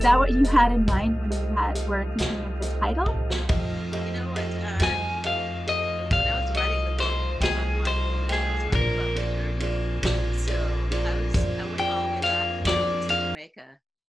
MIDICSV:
0, 0, Header, 1, 6, 480
1, 0, Start_track
1, 0, Tempo, 872093
1, 1922, Time_signature, 12, 3, 24, 8
1, 7348, End_track
2, 0, Start_track
2, 0, Title_t, "Clean electric guitar"
2, 0, Program_c, 0, 27
2, 0, Note_on_c, 0, 69, 81
2, 707, Note_off_c, 0, 69, 0
2, 2660, Note_on_c, 0, 80, 79
2, 2884, Note_off_c, 0, 80, 0
2, 2898, Note_on_c, 0, 77, 62
2, 3123, Note_off_c, 0, 77, 0
2, 3132, Note_on_c, 0, 75, 80
2, 3359, Note_off_c, 0, 75, 0
2, 3372, Note_on_c, 0, 77, 82
2, 3600, Note_off_c, 0, 77, 0
2, 3618, Note_on_c, 0, 75, 66
2, 3843, Note_off_c, 0, 75, 0
2, 3854, Note_on_c, 0, 72, 71
2, 4080, Note_off_c, 0, 72, 0
2, 4091, Note_on_c, 0, 68, 75
2, 4319, Note_off_c, 0, 68, 0
2, 4332, Note_on_c, 0, 72, 68
2, 4559, Note_off_c, 0, 72, 0
2, 4582, Note_on_c, 0, 68, 71
2, 4804, Note_off_c, 0, 68, 0
2, 4818, Note_on_c, 0, 70, 90
2, 5042, Note_off_c, 0, 70, 0
2, 6492, Note_on_c, 0, 79, 97
2, 6719, Note_off_c, 0, 79, 0
2, 6735, Note_on_c, 0, 77, 71
2, 6961, Note_off_c, 0, 77, 0
2, 6974, Note_on_c, 0, 74, 72
2, 7200, Note_off_c, 0, 74, 0
2, 7212, Note_on_c, 0, 77, 70
2, 7348, Note_off_c, 0, 77, 0
2, 7348, End_track
3, 0, Start_track
3, 0, Title_t, "Grand piano"
3, 0, Program_c, 1, 0
3, 1, Note_on_c, 1, 67, 46
3, 1, Note_on_c, 1, 69, 40
3, 7, Note_on_c, 1, 72, 41
3, 7, Note_on_c, 1, 75, 48
3, 182, Note_off_c, 1, 67, 0
3, 182, Note_off_c, 1, 69, 0
3, 185, Note_off_c, 1, 72, 0
3, 185, Note_off_c, 1, 75, 0
3, 235, Note_on_c, 1, 67, 46
3, 235, Note_on_c, 1, 69, 38
3, 238, Note_on_c, 1, 72, 41
3, 241, Note_on_c, 1, 75, 49
3, 419, Note_off_c, 1, 67, 0
3, 419, Note_off_c, 1, 69, 0
3, 420, Note_off_c, 1, 72, 0
3, 422, Note_off_c, 1, 75, 0
3, 473, Note_on_c, 1, 67, 50
3, 477, Note_on_c, 1, 69, 50
3, 480, Note_on_c, 1, 72, 46
3, 482, Note_on_c, 1, 75, 59
3, 658, Note_off_c, 1, 67, 0
3, 660, Note_off_c, 1, 69, 0
3, 661, Note_off_c, 1, 72, 0
3, 662, Note_off_c, 1, 75, 0
3, 713, Note_on_c, 1, 67, 54
3, 715, Note_on_c, 1, 69, 48
3, 717, Note_on_c, 1, 72, 52
3, 719, Note_on_c, 1, 75, 61
3, 898, Note_off_c, 1, 67, 0
3, 899, Note_off_c, 1, 69, 0
3, 900, Note_off_c, 1, 72, 0
3, 901, Note_off_c, 1, 75, 0
3, 954, Note_on_c, 1, 67, 51
3, 959, Note_on_c, 1, 69, 46
3, 963, Note_on_c, 1, 72, 45
3, 963, Note_on_c, 1, 75, 51
3, 1138, Note_off_c, 1, 67, 0
3, 1140, Note_off_c, 1, 69, 0
3, 1142, Note_off_c, 1, 75, 0
3, 1143, Note_off_c, 1, 72, 0
3, 1202, Note_on_c, 1, 67, 53
3, 1203, Note_on_c, 1, 69, 47
3, 1208, Note_on_c, 1, 72, 46
3, 1209, Note_on_c, 1, 75, 60
3, 1382, Note_off_c, 1, 67, 0
3, 1383, Note_off_c, 1, 69, 0
3, 1385, Note_off_c, 1, 72, 0
3, 1386, Note_off_c, 1, 75, 0
3, 1440, Note_on_c, 1, 67, 47
3, 1444, Note_on_c, 1, 69, 43
3, 1444, Note_on_c, 1, 75, 51
3, 1446, Note_on_c, 1, 72, 45
3, 1563, Note_on_c, 1, 77, 45
3, 1621, Note_off_c, 1, 67, 0
3, 1623, Note_off_c, 1, 69, 0
3, 1624, Note_off_c, 1, 72, 0
3, 1627, Note_off_c, 1, 75, 0
3, 1674, Note_off_c, 1, 77, 0
3, 1679, Note_on_c, 1, 67, 48
3, 1683, Note_on_c, 1, 69, 42
3, 1684, Note_on_c, 1, 81, 44
3, 1686, Note_on_c, 1, 72, 41
3, 1688, Note_on_c, 1, 75, 55
3, 1860, Note_off_c, 1, 67, 0
3, 1862, Note_off_c, 1, 69, 0
3, 1864, Note_off_c, 1, 72, 0
3, 1865, Note_off_c, 1, 75, 0
3, 1906, Note_off_c, 1, 81, 0
3, 1915, Note_on_c, 1, 67, 70
3, 1919, Note_on_c, 1, 69, 61
3, 1920, Note_on_c, 1, 72, 62
3, 1922, Note_on_c, 1, 75, 78
3, 2098, Note_off_c, 1, 67, 0
3, 2101, Note_off_c, 1, 69, 0
3, 2101, Note_off_c, 1, 72, 0
3, 2102, Note_off_c, 1, 75, 0
3, 2158, Note_on_c, 1, 67, 55
3, 2159, Note_on_c, 1, 69, 54
3, 2165, Note_on_c, 1, 72, 52
3, 2166, Note_on_c, 1, 75, 62
3, 2340, Note_off_c, 1, 67, 0
3, 2340, Note_off_c, 1, 69, 0
3, 2343, Note_off_c, 1, 72, 0
3, 2344, Note_off_c, 1, 75, 0
3, 2395, Note_on_c, 1, 67, 54
3, 2399, Note_on_c, 1, 69, 51
3, 2404, Note_on_c, 1, 72, 54
3, 2404, Note_on_c, 1, 75, 62
3, 2578, Note_off_c, 1, 67, 0
3, 2580, Note_off_c, 1, 69, 0
3, 2583, Note_off_c, 1, 72, 0
3, 2583, Note_off_c, 1, 75, 0
3, 2635, Note_on_c, 1, 55, 49
3, 2641, Note_on_c, 1, 69, 44
3, 2644, Note_on_c, 1, 72, 46
3, 2646, Note_on_c, 1, 75, 55
3, 2818, Note_off_c, 1, 55, 0
3, 2821, Note_off_c, 1, 69, 0
3, 2822, Note_off_c, 1, 72, 0
3, 2823, Note_off_c, 1, 75, 0
3, 2881, Note_on_c, 1, 67, 50
3, 2883, Note_on_c, 1, 69, 45
3, 2887, Note_on_c, 1, 72, 47
3, 2887, Note_on_c, 1, 75, 58
3, 3061, Note_off_c, 1, 67, 0
3, 3062, Note_off_c, 1, 69, 0
3, 3064, Note_off_c, 1, 72, 0
3, 3064, Note_off_c, 1, 75, 0
3, 3118, Note_on_c, 1, 67, 48
3, 3119, Note_on_c, 1, 69, 45
3, 3122, Note_on_c, 1, 72, 47
3, 3126, Note_on_c, 1, 75, 54
3, 3300, Note_off_c, 1, 67, 0
3, 3300, Note_off_c, 1, 69, 0
3, 3302, Note_off_c, 1, 72, 0
3, 3303, Note_off_c, 1, 75, 0
3, 3359, Note_on_c, 1, 67, 50
3, 3363, Note_on_c, 1, 69, 50
3, 3367, Note_on_c, 1, 72, 48
3, 3369, Note_on_c, 1, 74, 58
3, 3540, Note_off_c, 1, 67, 0
3, 3542, Note_off_c, 1, 69, 0
3, 3544, Note_off_c, 1, 72, 0
3, 3545, Note_off_c, 1, 74, 0
3, 3601, Note_on_c, 1, 67, 56
3, 3605, Note_on_c, 1, 69, 49
3, 3607, Note_on_c, 1, 72, 50
3, 3609, Note_on_c, 1, 75, 62
3, 3781, Note_off_c, 1, 67, 0
3, 3783, Note_off_c, 1, 69, 0
3, 3784, Note_off_c, 1, 72, 0
3, 3785, Note_off_c, 1, 75, 0
3, 3839, Note_on_c, 1, 67, 45
3, 3841, Note_on_c, 1, 69, 46
3, 3843, Note_on_c, 1, 72, 46
3, 3847, Note_on_c, 1, 75, 54
3, 4020, Note_off_c, 1, 67, 0
3, 4021, Note_off_c, 1, 69, 0
3, 4022, Note_off_c, 1, 72, 0
3, 4024, Note_off_c, 1, 75, 0
3, 4074, Note_on_c, 1, 79, 54
3, 4079, Note_on_c, 1, 57, 46
3, 4081, Note_on_c, 1, 72, 46
3, 4083, Note_on_c, 1, 75, 57
3, 4258, Note_off_c, 1, 79, 0
3, 4260, Note_off_c, 1, 57, 0
3, 4261, Note_off_c, 1, 72, 0
3, 4262, Note_off_c, 1, 75, 0
3, 4317, Note_on_c, 1, 67, 43
3, 4320, Note_on_c, 1, 69, 42
3, 4323, Note_on_c, 1, 72, 44
3, 4327, Note_on_c, 1, 75, 55
3, 4499, Note_off_c, 1, 67, 0
3, 4500, Note_off_c, 1, 69, 0
3, 4502, Note_off_c, 1, 72, 0
3, 4504, Note_off_c, 1, 75, 0
3, 4560, Note_on_c, 1, 57, 41
3, 4560, Note_on_c, 1, 79, 47
3, 4565, Note_on_c, 1, 72, 44
3, 4566, Note_on_c, 1, 75, 49
3, 4740, Note_off_c, 1, 57, 0
3, 4740, Note_off_c, 1, 79, 0
3, 4743, Note_off_c, 1, 72, 0
3, 4743, Note_off_c, 1, 75, 0
3, 4800, Note_on_c, 1, 65, 60
3, 4800, Note_on_c, 1, 68, 56
3, 4801, Note_on_c, 1, 72, 61
3, 4808, Note_on_c, 1, 74, 66
3, 4980, Note_off_c, 1, 65, 0
3, 4980, Note_off_c, 1, 68, 0
3, 4981, Note_off_c, 1, 72, 0
3, 4984, Note_off_c, 1, 74, 0
3, 5038, Note_on_c, 1, 65, 49
3, 5038, Note_on_c, 1, 68, 48
3, 5043, Note_on_c, 1, 72, 44
3, 5045, Note_on_c, 1, 74, 59
3, 5219, Note_off_c, 1, 65, 0
3, 5219, Note_off_c, 1, 68, 0
3, 5221, Note_off_c, 1, 72, 0
3, 5223, Note_off_c, 1, 74, 0
3, 5281, Note_on_c, 1, 65, 55
3, 5281, Note_on_c, 1, 68, 50
3, 5285, Note_on_c, 1, 72, 52
3, 5289, Note_on_c, 1, 74, 60
3, 5460, Note_off_c, 1, 68, 0
3, 5461, Note_off_c, 1, 65, 0
3, 5462, Note_off_c, 1, 72, 0
3, 5465, Note_off_c, 1, 74, 0
3, 5521, Note_on_c, 1, 65, 61
3, 5525, Note_on_c, 1, 68, 61
3, 5526, Note_on_c, 1, 72, 58
3, 5530, Note_on_c, 1, 74, 70
3, 5701, Note_off_c, 1, 65, 0
3, 5702, Note_off_c, 1, 68, 0
3, 5703, Note_off_c, 1, 72, 0
3, 5705, Note_off_c, 1, 74, 0
3, 5763, Note_on_c, 1, 65, 58
3, 5765, Note_on_c, 1, 68, 59
3, 5769, Note_on_c, 1, 72, 57
3, 5769, Note_on_c, 1, 74, 73
3, 5942, Note_off_c, 1, 65, 0
3, 5942, Note_off_c, 1, 68, 0
3, 5945, Note_off_c, 1, 72, 0
3, 5945, Note_off_c, 1, 74, 0
3, 6004, Note_on_c, 1, 65, 63
3, 6004, Note_on_c, 1, 68, 58
3, 6009, Note_on_c, 1, 72, 55
3, 6013, Note_on_c, 1, 74, 67
3, 6182, Note_off_c, 1, 65, 0
3, 6182, Note_off_c, 1, 68, 0
3, 6185, Note_off_c, 1, 72, 0
3, 6186, Note_off_c, 1, 74, 0
3, 6243, Note_on_c, 1, 65, 62
3, 6245, Note_on_c, 1, 68, 57
3, 6248, Note_on_c, 1, 72, 57
3, 6251, Note_on_c, 1, 74, 68
3, 6421, Note_off_c, 1, 65, 0
3, 6423, Note_off_c, 1, 68, 0
3, 6424, Note_off_c, 1, 72, 0
3, 6426, Note_off_c, 1, 74, 0
3, 6482, Note_on_c, 1, 65, 55
3, 6484, Note_on_c, 1, 68, 51
3, 6487, Note_on_c, 1, 72, 47
3, 6488, Note_on_c, 1, 74, 61
3, 6661, Note_off_c, 1, 65, 0
3, 6662, Note_off_c, 1, 68, 0
3, 6664, Note_off_c, 1, 72, 0
3, 6664, Note_off_c, 1, 74, 0
3, 6720, Note_on_c, 1, 65, 53
3, 6726, Note_on_c, 1, 68, 45
3, 6728, Note_on_c, 1, 72, 46
3, 6730, Note_on_c, 1, 74, 51
3, 6901, Note_off_c, 1, 65, 0
3, 6903, Note_off_c, 1, 68, 0
3, 6904, Note_off_c, 1, 72, 0
3, 6905, Note_off_c, 1, 74, 0
3, 6957, Note_on_c, 1, 65, 52
3, 6963, Note_on_c, 1, 68, 45
3, 6966, Note_on_c, 1, 72, 45
3, 6969, Note_on_c, 1, 74, 61
3, 7139, Note_off_c, 1, 65, 0
3, 7142, Note_off_c, 1, 68, 0
3, 7144, Note_off_c, 1, 72, 0
3, 7145, Note_off_c, 1, 74, 0
3, 7200, Note_on_c, 1, 65, 47
3, 7202, Note_on_c, 1, 68, 46
3, 7206, Note_on_c, 1, 72, 44
3, 7208, Note_on_c, 1, 74, 53
3, 7348, Note_off_c, 1, 65, 0
3, 7348, Note_off_c, 1, 68, 0
3, 7348, Note_off_c, 1, 72, 0
3, 7348, Note_off_c, 1, 74, 0
3, 7348, End_track
4, 0, Start_track
4, 0, Title_t, "Tonewheel organ"
4, 0, Program_c, 2, 16
4, 0, Note_on_c, 2, 55, 54
4, 0, Note_on_c, 2, 57, 55
4, 0, Note_on_c, 2, 63, 57
4, 0, Note_on_c, 2, 65, 57
4, 1901, Note_off_c, 2, 63, 0
4, 1902, Note_off_c, 2, 57, 0
4, 1902, Note_off_c, 2, 65, 0
4, 1903, Note_off_c, 2, 55, 0
4, 1920, Note_on_c, 2, 53, 60
4, 1920, Note_on_c, 2, 57, 64
4, 1923, Note_on_c, 2, 63, 60
4, 1924, Note_on_c, 2, 65, 61
4, 4777, Note_off_c, 2, 53, 0
4, 4777, Note_off_c, 2, 57, 0
4, 4779, Note_off_c, 2, 63, 0
4, 4780, Note_off_c, 2, 65, 0
4, 4805, Note_on_c, 2, 60, 60
4, 4806, Note_on_c, 2, 58, 63
4, 4807, Note_on_c, 2, 68, 60
4, 4809, Note_on_c, 2, 62, 63
4, 7348, Note_off_c, 2, 58, 0
4, 7348, Note_off_c, 2, 60, 0
4, 7348, Note_off_c, 2, 62, 0
4, 7348, Note_off_c, 2, 68, 0
4, 7348, End_track
5, 0, Start_track
5, 0, Title_t, "Upright bass"
5, 0, Program_c, 3, 32
5, 0, Note_on_c, 3, 29, 78
5, 460, Note_off_c, 3, 29, 0
5, 486, Note_on_c, 3, 36, 73
5, 1182, Note_off_c, 3, 36, 0
5, 1204, Note_on_c, 3, 36, 75
5, 1901, Note_off_c, 3, 36, 0
5, 1921, Note_on_c, 3, 41, 92
5, 2619, Note_off_c, 3, 41, 0
5, 2642, Note_on_c, 3, 41, 94
5, 3339, Note_off_c, 3, 41, 0
5, 3363, Note_on_c, 3, 36, 86
5, 4059, Note_off_c, 3, 36, 0
5, 4076, Note_on_c, 3, 36, 91
5, 4776, Note_off_c, 3, 36, 0
5, 4801, Note_on_c, 3, 34, 94
5, 5499, Note_off_c, 3, 34, 0
5, 5521, Note_on_c, 3, 34, 91
5, 6219, Note_off_c, 3, 34, 0
5, 6243, Note_on_c, 3, 41, 83
5, 6940, Note_off_c, 3, 41, 0
5, 6961, Note_on_c, 3, 41, 92
5, 7348, Note_off_c, 3, 41, 0
5, 7348, End_track
6, 0, Start_track
6, 0, Title_t, "Drums"
6, 5, Note_on_c, 9, 42, 47
6, 60, Note_off_c, 9, 42, 0
6, 244, Note_on_c, 9, 42, 44
6, 300, Note_off_c, 9, 42, 0
6, 483, Note_on_c, 9, 42, 64
6, 484, Note_on_c, 9, 36, 87
6, 538, Note_off_c, 9, 42, 0
6, 539, Note_off_c, 9, 36, 0
6, 724, Note_on_c, 9, 42, 51
6, 779, Note_off_c, 9, 42, 0
6, 964, Note_on_c, 9, 42, 55
6, 1019, Note_off_c, 9, 42, 0
6, 1202, Note_on_c, 9, 42, 74
6, 1216, Note_on_c, 9, 38, 96
6, 1257, Note_off_c, 9, 42, 0
6, 1271, Note_off_c, 9, 38, 0
6, 1443, Note_on_c, 9, 42, 52
6, 1498, Note_off_c, 9, 42, 0
6, 1685, Note_on_c, 9, 36, 45
6, 1740, Note_off_c, 9, 36, 0
6, 1817, Note_on_c, 9, 38, 66
6, 1872, Note_off_c, 9, 38, 0
6, 1920, Note_on_c, 9, 51, 75
6, 1924, Note_on_c, 9, 36, 97
6, 1975, Note_off_c, 9, 51, 0
6, 1979, Note_off_c, 9, 36, 0
6, 2162, Note_on_c, 9, 51, 52
6, 2217, Note_off_c, 9, 51, 0
6, 2399, Note_on_c, 9, 51, 54
6, 2454, Note_off_c, 9, 51, 0
6, 2640, Note_on_c, 9, 51, 72
6, 2653, Note_on_c, 9, 38, 99
6, 2695, Note_off_c, 9, 51, 0
6, 2708, Note_off_c, 9, 38, 0
6, 2882, Note_on_c, 9, 51, 54
6, 2937, Note_off_c, 9, 51, 0
6, 3123, Note_on_c, 9, 51, 49
6, 3179, Note_off_c, 9, 51, 0
6, 3362, Note_on_c, 9, 51, 66
6, 3363, Note_on_c, 9, 36, 96
6, 3417, Note_off_c, 9, 51, 0
6, 3418, Note_off_c, 9, 36, 0
6, 3603, Note_on_c, 9, 51, 53
6, 3658, Note_off_c, 9, 51, 0
6, 3844, Note_on_c, 9, 51, 58
6, 3857, Note_on_c, 9, 38, 30
6, 3899, Note_off_c, 9, 51, 0
6, 3912, Note_off_c, 9, 38, 0
6, 4081, Note_on_c, 9, 51, 76
6, 4094, Note_on_c, 9, 38, 106
6, 4136, Note_off_c, 9, 51, 0
6, 4149, Note_off_c, 9, 38, 0
6, 4321, Note_on_c, 9, 51, 62
6, 4376, Note_off_c, 9, 51, 0
6, 4563, Note_on_c, 9, 51, 59
6, 4576, Note_on_c, 9, 38, 29
6, 4618, Note_off_c, 9, 51, 0
6, 4631, Note_off_c, 9, 38, 0
6, 4802, Note_on_c, 9, 36, 99
6, 4804, Note_on_c, 9, 51, 81
6, 4857, Note_off_c, 9, 36, 0
6, 4859, Note_off_c, 9, 51, 0
6, 5044, Note_on_c, 9, 51, 56
6, 5099, Note_off_c, 9, 51, 0
6, 5286, Note_on_c, 9, 51, 60
6, 5341, Note_off_c, 9, 51, 0
6, 5520, Note_on_c, 9, 51, 77
6, 5533, Note_on_c, 9, 38, 101
6, 5575, Note_off_c, 9, 51, 0
6, 5588, Note_off_c, 9, 38, 0
6, 5765, Note_on_c, 9, 51, 57
6, 5820, Note_off_c, 9, 51, 0
6, 6008, Note_on_c, 9, 51, 59
6, 6063, Note_off_c, 9, 51, 0
6, 6243, Note_on_c, 9, 36, 97
6, 6244, Note_on_c, 9, 51, 76
6, 6298, Note_off_c, 9, 36, 0
6, 6299, Note_off_c, 9, 51, 0
6, 6484, Note_on_c, 9, 51, 54
6, 6539, Note_off_c, 9, 51, 0
6, 6727, Note_on_c, 9, 51, 56
6, 6740, Note_on_c, 9, 38, 30
6, 6782, Note_off_c, 9, 51, 0
6, 6795, Note_off_c, 9, 38, 0
6, 6963, Note_on_c, 9, 51, 76
6, 6976, Note_on_c, 9, 38, 110
6, 7018, Note_off_c, 9, 51, 0
6, 7031, Note_off_c, 9, 38, 0
6, 7204, Note_on_c, 9, 51, 53
6, 7259, Note_off_c, 9, 51, 0
6, 7348, End_track
0, 0, End_of_file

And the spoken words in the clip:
that what you had in mind when you had were thinking of the title? You know what? Um, when I was writing the book on mindfulness, I was writing about my journey, and so I was I went all the way back to my roots in Jamaica.